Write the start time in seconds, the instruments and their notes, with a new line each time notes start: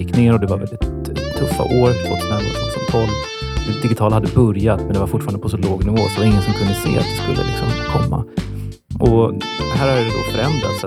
Already playing: fretless electric bass F2, reed electric piano C4 E4 F4 A4
0.13 reed electric piano G5, snare, closed hi-hat
0.31 reed electric piano F5, closed hi-hat
0.47 fretless electric bass G2, reed electric piano D5, closed hi-hat
0.67 closed hi-hat
0.81 fretless electric bass D2, reed electric piano C4 E4 F4 G4, kick, closed hi-hat
1.17 overdriven electric guitar D5, closed hi-hat
1.34 fretless electric bass D2, reed electric piano C4 E4 F4 A4
1.51 overdriven electric guitar G5, snare, closed hi-hat
1.70 overdriven electric guitar F5, closed hi-hat
1.85 fretless electric bass F2, overdriven electric guitar C5, closed hi-hat
2.03 reed electric piano C4 E4 F4 A4, overdriven electric guitar F5
2.19 overdriven electric guitar D5, closed hi-hat
2.38 fretless electric bass A1, overdriven electric guitar A4
2.54 overdriven electric guitar D5, closed hi-hat
2.74 overdriven electric guitar C5
2.88 fretless electric bass D2, overdriven electric guitar G4, snare, closed hi-hat
3.08 overdriven electric guitar C5
3.22 overdriven electric guitar A4, closed hi-hat
3.41 fretless electric bass C2, closed hi-hat
3.56 fretless electric bass D3, reed electric piano C4 E4 F4 A4, overdriven electric guitar A4, kick, closed hi-hat
3.91 closed hi-hat
4.09 fretless electric bass A1, reed electric piano C4 E4 F4 A4, snare, closed hi-hat
4.25 snare, closed hi-hat
4.60 fretless electric bass D2, closed hi-hat
4.76 reed electric piano C4 E4 F4 A4, closed hi-hat
4.94 closed hi-hat
5.13 fretless electric bass D3
5.29 muted fretless electric bass stroke, closed hi-hat
5.47 fretless electric bass F2
5.63 snare, closed hi-hat
5.82 kick, closed hi-hat
5.97 fretless electric bass G2, overdriven electric guitar A4, open hi-hat
6.16 overdriven electric guitar F4, closed hi-hat
6.30 fretless electric bass G1, reed electric piano A#3 D4 F4 A4, overdriven electric guitar G4, kick, closed hi-hat
6.50 overdriven electric guitar A4
6.66 overdriven electric guitar F4, snare, closed hi-hat
6.83 fretless electric bass G1, reed electric piano A#3 D4 F4 A4, overdriven electric guitar G4
7.00 overdriven electric guitar A4, snare, closed hi-hat
7.19 overdriven electric guitar F4, closed hi-hat
7.34 fretless electric bass A#1, overdriven electric guitar G4, closed hi-hat
7.51 reed electric piano A#3 D4 F4 A4
7.69 overdriven electric guitar D4, closed hi-hat
7.87 fretless electric bass D2
8.03 closed hi-hat
8.37 fretless electric bass G1, snare, closed hi-hat
8.72 closed hi-hat
8.90 fretless electric bass F1, closed hi-hat
9.05 fretless electric bass G2, reed electric piano A#3 D4 F4 A4, kick, closed hi-hat
9.40 overdriven electric guitar A4, closed hi-hat
9.58 fretless electric bass D2, reed electric piano A#3 D4 F4 A4, overdriven electric guitar C5, closed hi-hat
9.75 overdriven electric guitar A4, snare, closed hi-hat
9.96 overdriven electric guitar A4
10.09 fretless electric bass G1, overdriven electric guitar C5, closed hi-hat
10.26 reed electric piano A#3 D4 F4 A4, overdriven electric guitar A4, closed hi-hat
10.44 overdriven electric guitar A4, closed hi-hat
10.62 fretless electric bass G2, overdriven electric guitar C5
10.78 overdriven electric guitar A4, muted fretless electric bass stroke, closed hi-hat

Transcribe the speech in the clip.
gick ner och det var väldigt tuffa år, 2011 2012. Det digitala hade börjat men det var fortfarande på så låg nivå så det var ingen som kunde se att det skulle liksom komma. Och här har det då förändrats så